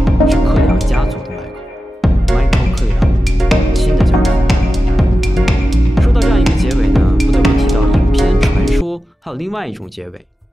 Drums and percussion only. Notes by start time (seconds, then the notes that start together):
0.07 kick
0.32 closed hi-hat
0.56 kick
0.69 low conga, claves
0.81 closed hi-hat
0.94 claves
2.04 kick
2.28 closed hi-hat
2.53 finger snap, kick
2.66 low conga, claves
2.77 closed hi-hat
3.02 kick
3.27 closed hi-hat, claves
3.40 closed hi-hat
3.51 finger snap, kick
3.76 closed hi-hat
4.00 kick
4.25 closed hi-hat
4.50 finger snap, kick
4.63 low conga, claves
4.74 closed hi-hat
4.99 kick
5.12 low conga
5.23 closed hi-hat, claves
5.37 closed hi-hat, low conga
5.48 finger snap, kick
5.61 claves
5.73 closed hi-hat
5.97 kick
6.22 closed hi-hat
6.46 finger snap, kick
6.60 low conga, claves
6.71 closed hi-hat
6.96 kick
7.20 closed hi-hat, claves
7.33 closed hi-hat
7.45 finger snap, kick
7.69 closed hi-hat
7.94 kick
8.18 closed hi-hat
8.43 finger snap, kick
8.56 low conga, claves
8.68 closed hi-hat